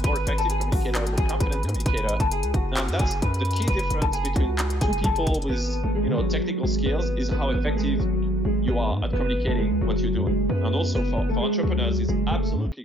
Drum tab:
HH |x-----x-----x-----x-----x-----x-----o-----------x-----x-----x-----x-----x-----x-----x--x--x--x--|x-----x-----x-----x-----x-----x-----x-----------x-----x-----x-----x-----x-----x-----x--x--x--x--|x-----x-----x-----x-----x-----x-----x-----------x-----x-----x-----x-----x-----x-----x---x---x---|------------------------------------------------------------------------------------------------|
CP |------------------------------------------------x-----------------------------------------------|------------------------------------------------x-----------------------------------------------|------------------------------------------------x-----------------------------------------------|------------------------------------------------------------------------------------------------|
BD |o-----------------------------------o-----------------------o-----------o-----------------------|o-----------------o-----------------o-----------------------o-----------o-----------------------|o-----------------o-----------------o-----------------------o-----------o-----------o-----------|------------------------------------------------------------------------------------------------|

HH |------------------------------------------------------------------------------------------------|------------------------------------------------------------------------------------------------|------------------------------------------------------------------------------------------------|
CP |------------------------------------------------------------------------------------------------|------------------------------------------------------------------------------------------------|------------------------------------------------------------------------------------------------|
BD |------------------------------------------------------------------------------------------------|------------------------------------------------------------------------------------------------|------------------------------------------------------------------------------------------------|